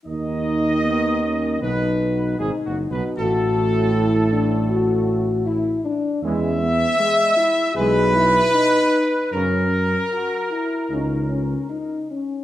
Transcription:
<<
  \new Staff \with { instrumentName = "Trumpet section" } { \time 4/4 \key b \major \tempo 4 = 77 dis''2 b'4 \tuplet 3/2 { gis'8 fis'8 b'8 } | a'2.~ a'8 r8 | e''2 b'2 | ais'2.~ ais'8 r8 | }
  \new Staff \with { instrumentName = "French horn section" } { \time 4/4 \key b \major dis'4 b8 cis'8 dis'4 dis'4 | fis'4 e'8 d'8 fis'4 e'8 d'8 | cis'8 b8 gis8 e'8 gis'8 e'8 dis'4 | cis'4 fis'8 e'8 dis'8 cis'8 dis'8 cis'8 | }
  \new Staff \with { instrumentName = "Trombone section" } { \clef bass \time 4/4 \key b \major dis2 b,4 \tuplet 3/2 { gis,8 fis,8 b,8 } | a,2.~ a,8 r8 | <e gis>8 r4. <e gis>8 r4. | <cis cis'>8 r4. <cis cis'>8 r4. | }
  \new Staff \with { instrumentName = "Tuba" } { \clef bass \time 4/4 \key b \major dis,2 b,,4 \tuplet 3/2 { gis,,8 fis,,8 b,,8 } | a,,2.~ a,,8 r8 | e,4 r4 b,,4 r4 | fis,4 r4 cis,4 r4 | }
>>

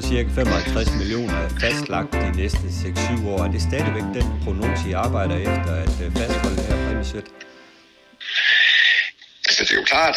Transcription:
<<
  \new Staff \with { instrumentName = "Clean electric guitar" } { \time 4/4 \key c \major \tempo 4 = 72 r8 <g c' e' g'>8 r8 <g c' e' g'>8 r8 <a d' f' a'>8 r8 <a d' f' a'>8 | r8 <g b e' g'>8 r8 <g b e' g'>8 r8 <f a c' f'>8 r8 <f a c' f'>8 | <g c' e' g'>8 r2. r8 | }
  \new Staff \with { instrumentName = "Tonewheel organ" } { \time 4/4 \key c \major r8 <g c' e'>8 r8 <g c' e'>8 r8 <a d' f'>8 r8 <a d' f'>8 | r8 <g b e'>8 r8 <g b e'>8 r8 <a c' f'>8 r8 <a c' f'>8 | <g c' e'>8 r2. r8 | }
  \new Staff \with { instrumentName = "Tonewheel organ" } { \clef bass \time 4/4 \key c \major r16 c16 r16 c16 r16 c16 r16 c16 r16 <d, a,>16 r16 <d, a,>16 r16 <d, a,>16 r8 | r16 <e, b,>16 r16 <e, b,>16 r16 <e, b,>16 r16 <e, b,>16 r16 <f, c>16 r16 <f, c>16 r16 <f, c>16 r16 <f, c>16 | r1 | }
  \new Staff \with { instrumentName = "Clav" } { \clef bass \time 4/4 \key c \major c16 r16 d16 c16 d16 r16 c16 r16 d16 d16 c16 r4 r16 | g,16 r16 a,16 g,16 a,16 r16 b,16 r16 c16 d16 c16 r4 r16 | c8 r2. r8 | }
  \new Staff \with { instrumentName = "Sub bass" } { \clef bass \time 4/4 \key c \major c,8. b,,16 c,16 r16 b,,8 r8 d,8 f,4 | e,8 g,16 r16 d,8 e,8 f,8 f,8 c,8 b,,8 | c,8 r2. r8 | }
  \new DrumStaff \with { instrumentName = "Drums" } \drummode { \time 4/4 hh8 hh16 hh16 <hh bd ss>8 hh16 hh16 hh8 hh16 hh16 <hh bd ss>8 hh16 hh16 | hh8 hh16 hh16 <hh bd ss>8 hh16 hh16 hh8 hh16 hh16 \tuplet 3/2 { <bd sn>16 r16 sn16 sn16 sn16 sn16 } | <cymc bd tomfh>4 r4 r4 r4 | }
>>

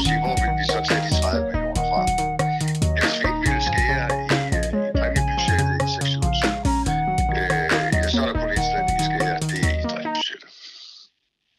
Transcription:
<<
  \new Staff \with { instrumentName = "Flute" } { \time 4/4 \key ees \dorian \tempo 4 = 141 ges''4. ges''8 f''8 ees''8 des''8 ees''8 | ges''4. ges''8 r8 ees''4 bes''8 | aes''4. aes''8 f''8 ees''8 des''8 ees''8 | aes''4. aes''8 r8 f''4 bes''8 |
ges''4. ges''8 f''8 ees''8 des''8 ees''8 | ges''4. ges''8 r8 ees''4 bes''8 | }
  \new Staff \with { instrumentName = "Synth pluck" } { \clef bass \time 4/4 \key ees \dorian ees8 ges8 ees8 ees8 ees8 ges8 bes8 ees'8 | ees8 ges8 ees8 ees8 ees8 ges8 bes8 ees'8 | des8 f8 des8 des8 des8 f8 aes8 des'8 | des8 f8 des8 des8 des8 f8 aes8 des'8 |
ees8 ges8 ees8 ees8 ees8 ges8 bes8 ees'8 | ees8 ges8 ees8 ees8 ees8 ges8 bes8 ees'8 | }
  \new Staff \with { instrumentName = "808-style bass" } { \clef bass \time 4/4 \key ees \dorian ees,,8 f,,16 bes,,4 ees,16. bes,,16. ees,8. des,,16 ees,,8 | ees,,8. ees,,4~ ees,,16 ees,8 ees,8 r8 ees,,8 | bes,,8 bes,16 bes,,4~ bes,,16 des,16 bes,,16 bes,,8 r8 bes,,8 | bes,,8. f,4.~ f,16 bes,,4 bes,,8 |
ees,,8 f,,16 bes,,4 ees,16. bes,,16. ees,8. des,,16 ees,,8 | ees,,8. ees,,4~ ees,,16 ees,8 ees,8 r4 | }
  \new DrumStaff \with { instrumentName = "Drums" } \drummode { \time 4/4 hh8. hh16 r8 <hh ss>8 <hc hh sn>8 hh16 hh16 r4 | hh8. hh16 hh8 <hh ss>8 \tuplet 3/2 { hh16 hh16 hh16 hh16 r16 r16 } <hc hh sn>8 ss8 | hh8. hh16 r8 <hh ss>8 <hc hh sn>8 hh16 hh16 r4 | hh8. hh16 hh8 <hh ss>8 hh8 hh8 <hc hh sn>8 hho8 |
hh8. hh16 r8 <hh ss>8 <hc hh sn>8 hh16 hh16 r4 | hh8. hh16 hh8 <hh ss>8 \tuplet 3/2 { hh16 hh16 hh16 hh16 r16 r16 } r4 | }
>>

